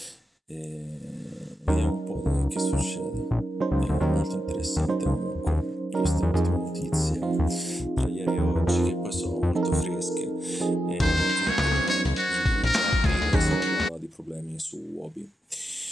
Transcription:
1.68 analog synth bass D#2, fm electric piano F#3 C#4 D#4 A#4
2.15 analog synth bass C#2
2.26 analog synth bass C#2
2.56 fm electric piano F#3 C#4 D#4 A#4
2.73 analog synth bass C#2
3.13 analog synth bass A#1
3.31 analog synth bass A#1
3.60 fm electric piano F#3 C#4 D#4 C5
3.71 analog synth bass C#2
3.89 analog synth bass D2
4.00 analog synth bass D#2, fm electric piano F#3 C#4 D#4 A#4
4.47 analog synth bass D#2
4.59 analog synth bass D#2
4.77 analog synth bass D#2
4.88 fm electric piano F#3 C#4 D#4 C5
5.06 analog synth bass C#2
5.35 analog synth bass D#2
5.47 analog synth bass D#2
5.94 fm electric piano F#3 C#4 D#4 A#4
6.05 analog synth bass D#2
6.23 analog synth bass E2
6.34 analog synth bass F2, fm electric piano F3 C4 D#4 G#4
6.81 analog synth bass D#2
6.92 analog synth bass D#2
7.22 fm electric piano F3 C4 D#4 F4
7.39 analog synth bass D#2
7.80 analog synth bass C2
7.97 analog synth bass C2
8.27 fm electric piano F3 C4 D#4 A#4
8.38 analog synth bass D#2
8.55 analog synth bass E2
8.67 analog synth bass F2, fm electric piano F3 C4 D#4 F4
9.14 analog synth bass F2
9.25 analog synth bass F2
9.43 analog synth bass F2
9.55 fm electric piano F3 C4 D#4 A4
9.63 fm electric piano A#4
9.72 analog synth bass D#2
10.60 fm electric piano F3 C4 D#4 G#4
11.00 analog synth bass D#2, fm electric piano F#3 C#4 D#4 A#4, muted trumpet C5, kick, closed hi-hat, crash
11.18 fm electric piano F#3 C#4 D#4 A#4, closed hi-hat
11.29 closed hi-hat
11.47 analog synth bass C#2, muted trumpet C#5, snare, closed hi-hat
11.58 analog synth bass C#2, snare, clap, closed hi-hat
11.76 closed hi-hat
11.88 fm electric piano F#3 C#4 D#4 C5, muted trumpet C#5, closed hi-hat
12.05 analog synth bass C#2, closed hi-hat
12.16 muted trumpet F#4, closed hi-hat
12.34 closed hi-hat
12.45 analog synth bass A#1, kick, closed hi-hat
12.63 analog synth bass A#1, muted trumpet A#4, closed hi-hat
12.75 snare, clap, closed hi-hat
12.93 kick, closed hi-hat
13.04 analog synth bass C#2, muted trumpet G#4, kick, snare, closed hi-hat
13.21 analog synth bass D2, closed hi-hat
13.33 analog synth bass D#2, fm electric piano F#3 C#4 D#4 G#4, muted trumpet F#4, kick, closed hi-hat
13.51 fm electric piano F#3 C#4 D#4 A#4, closed hi-hat
13.62 closed hi-hat
13.80 analog synth bass D#2, snare, closed hi-hat

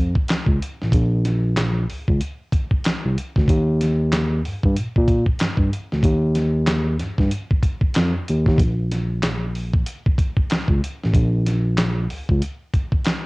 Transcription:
Already playing: tine electric piano F2
0.15 kick
0.28 tine electric piano C#2, snare, clap, closed hi-hat
0.47 tine electric piano C#2, kick
0.62 closed hi-hat
0.82 tine electric piano A1, snare
0.92 tine electric piano A#1, kick, closed hi-hat
1.25 snare, closed hi-hat
1.57 snare, clap, closed hi-hat
1.90 tine electric piano C#2, open hi-hat
2.08 tine electric piano C#2, kick
2.21 closed hi-hat
2.52 kick, closed hi-hat
2.71 kick
2.84 tine electric piano C2, snare, clap, closed hi-hat
3.06 tine electric piano C2
3.18 closed hi-hat
3.36 tine electric piano D2, kick, snare
3.48 tine electric piano D#2, kick, closed hi-hat
3.81 snare, closed hi-hat
4.12 snare, clap, closed hi-hat
4.45 tine electric piano G2, open hi-hat
4.63 tine electric piano G2, kick
4.76 tine electric piano A#2, closed hi-hat
4.96 tine electric piano A#2, kick
5.08 kick, closed hi-hat
5.26 kick
5.39 tine electric piano G2, snare, clap, closed hi-hat
5.57 tine electric piano G2, kick
5.73 closed hi-hat
5.92 tine electric piano D2, snare
6.03 tine electric piano D#2, kick, closed hi-hat
6.35 snare, closed hi-hat
6.67 snare, clap, closed hi-hat
6.99 tine electric piano G2, snare, closed hi-hat
7.18 tine electric piano G2, kick, snare
7.31 closed hi-hat
7.51 kick
7.63 kick, closed hi-hat
7.81 kick
7.94 tine electric piano F2, snare, clap, closed hi-hat
8.28 tine electric piano D#2, closed hi-hat
8.46 tine electric piano D#2, kick, snare
8.58 tine electric piano A#1, kick, closed hi-hat
8.92 snare, closed hi-hat
9.23 snare, clap, closed hi-hat
9.55 open hi-hat
9.74 kick
9.86 closed hi-hat
10.06 kick
10.18 kick, closed hi-hat
10.37 kick
10.50 tine electric piano C#2, snare, clap, closed hi-hat
10.68 tine electric piano C#2, kick
10.84 closed hi-hat
11.03 tine electric piano A1, snare
11.14 tine electric piano A#1, kick, closed hi-hat
11.46 snare, closed hi-hat
11.77 snare, clap, closed hi-hat
12.10 tine electric piano C#2, open hi-hat
12.29 tine electric piano C#2, kick
12.42 closed hi-hat
12.73 kick, closed hi-hat
12.92 kick
13.04 tine electric piano C2, snare, clap, closed hi-hat

